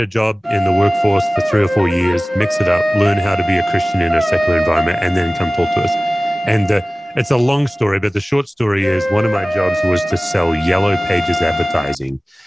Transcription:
0.46 F5
1.36 D#5
1.52 C5
1.67 C5
1.79 A#4
1.90 C5
2.02 A#4
2.12 C5
2.27 C5
2.40 D#5
3.06 F5
4.11 D#5
4.76 F5
8.82 C5
9.36 F5
9.44 D#5
10.11 F5

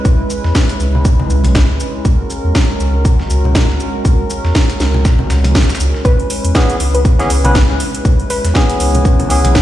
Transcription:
Already playing: G#3 C#4 E4 B4
0.05 C#2, kick, shaker
0.30 shaker
0.44 E2, snare
0.55 kick, snare, shaker
0.69 closed hi-hat
0.80 C#2, shaker
0.95 low conga
1.05 kick, shaker
1.20 high conga, low conga
1.30 C#2, shaker
1.44 B1, closed hi-hat, high conga, low conga
1.55 kick, snare, shaker
1.69 C#2
1.80 shaker
2.05 C#2 F#4 A#4, kick, shaker
2.30 shaker
2.45 E2
2.55 kick, snare, shaker
2.80 C#2, shaker
3.05 kick, shaker
3.20 snare, high conga
3.30 C#2, shaker
3.44 C#2, high conga, low conga
3.55 kick, snare, shaker
3.70 C#2, snare
3.80 shaker
4.05 C#2, kick, shaker
4.30 shaker
4.45 E2, snare
4.55 kick, snare, shaker
4.70 closed hi-hat
4.80 C#2, snare, shaker
4.94 low conga
5.05 kick, snare, shaker
5.19 high conga, low conga
5.30 C#2, snare, shaker
5.44 closed hi-hat, high conga, low conga
5.55 kick, snare, shaker
5.62 snare, shaker
5.70 snare, shaker
5.75 snare, shaker
5.80 C#2, shaker
5.94 snare
6.05 C#2 G#3 E4 B4, kick, shaker
6.20 closed hi-hat
6.30 open hi-hat, shaker
6.45 E2, closed hi-hat
6.54 E3 B3 C#4 G#4, kick, snare, shaker
6.70 closed hi-hat
6.80 C#2, open hi-hat, shaker
6.95 B4, closed hi-hat
7.05 kick, shaker
7.19 E3 B3 C#4 G#4, snare, closed hi-hat, high conga
7.30 C#2, open hi-hat, shaker
7.44 B1 E3 B3 C#4 B4, closed hi-hat, high conga, low conga
7.55 kick, snare, shaker
7.70 C#2, snare
7.80 open hi-hat, shaker
7.95 closed hi-hat
8.05 C#2, kick, shaker
8.20 closed hi-hat
8.30 B4, open hi-hat, shaker
8.45 E2, snare, closed hi-hat
8.54 E3 B3 C#4 G#4, kick, snare, shaker
8.70 closed hi-hat
8.80 C#2, open hi-hat, shaker
8.95 closed hi-hat, low conga
9.05 kick, shaker
9.19 closed hi-hat, high conga, low conga
9.29 C#2 E3 B3 C#4 G#4, open hi-hat, shaker
9.45 B1, closed hi-hat, high conga, low conga
9.55 kick, snare, shaker

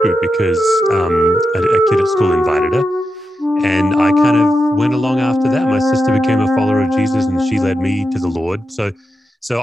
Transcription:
0.06 A#4
0.57 A4
0.83 G4
1.07 A4
1.34 A#4
1.59 A4
1.88 G4
2.15 F#4
3.39 D4
5.01 C4

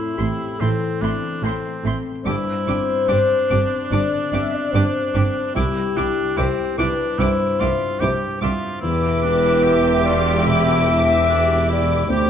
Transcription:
Already playing: A2 C4 E4 A4
0.17 A1 A2 A3 C4 E4 G4 C6
0.59 A1 A2 E3 A3 C4 E4 A4 C6
1.00 A1 A2 A3 C4 D4 E4 C6
1.42 A1 A2 A3 C4 E4 A4 C6
1.83 A1 A2 A3 C4 E4 C6
2.24 G1 G2 D4 E4 G4 C5 D6
2.66 G1 G2 C4 D4 G4 D6
3.08 G1 G2 D4 G4 C5 D6
3.50 G1 G2 C4 D4 G4 D6
3.91 G1 G2 D3 D4 G4 D5 D6
4.32 G1 G2 C4 D4 G4 E5 D6
4.54 D5
4.72 G1 G2 D4 G4 C5 D6
5.14 G1 G2 C4 D4 G4 D6
5.54 C2 E4 G4 D6
5.96 C2 D4 E4 G4 D6
6.37 C2 C4 E4 G4 C5 D6
6.78 C2 D4 E4 G4 B4 D6
7.19 C2 G2 E4 G4 C5 D6
7.59 C2 F4 G4 E5 D6
8.00 C2 E4 G4 C5 D6
8.41 C2 F4 G4 E5 D6
8.81 E1 E2 E4 G4 B4 E5 D6
9.23 D4
9.64 G4
10.04 F4 D5 E5
10.46 B2 E4 E5
10.88 E4
11.29 D4 G4
11.69 E4 D5
12.08 D2 C4 G4 C5 D6

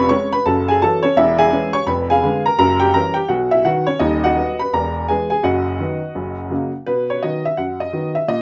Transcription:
Already playing: F1 F2 B4 C#5 B5 C#6
0.09 G#3 C#4 C#5 C#6
0.33 B4 B5
0.46 F#1 F#2 A4 A5
0.68 G#4 G#5
0.82 E3 F#3 C#4 A4 A5
1.03 C#4 C#5
1.17 E1 E2 E4 E5
1.38 G#4 E5 G#5
1.51 E3 G#3 C#4
1.73 C#5 C#6
1.86 F1 F2 B4 B5
2.10 G#4 F5 G#5
2.23 D3 G#3 B3
2.46 A#4 A#5
2.59 F#1 F#2 A#4 A#5
2.80 G4 G5
2.94 E3 G3 C#4 A#4 A#5
3.14 G4 G5
3.29 B1 B2 F#4 F#5
3.51 E4 E5
3.65 D#3 F#3 B3 F#4 F#5
3.87 C#4 C#5
3.99 D#1 D#2 D#4 D#5
4.24 F#4 D#5 F#5
4.36 F#3 B3
4.59 B4 B5
4.73 E1 E2 A#4 A#5
5.08 E3 G#3 B3 G#4 G#5
5.30 G#4 G#5
5.43 F#1 F#2 F#4 D#5 F#5
5.79 D#3 F#3 B3
6.15 F#1 F#2
6.50 C#3 F#3 A#3
6.87 B2 B4
7.10 C#5
7.23 D#3 F#3 B3 D#5
7.45 E5
7.57 F#2 F#5
7.80 D#5
7.93 D#3 F#3 B3
8.15 E5
8.28 A#2 D#5

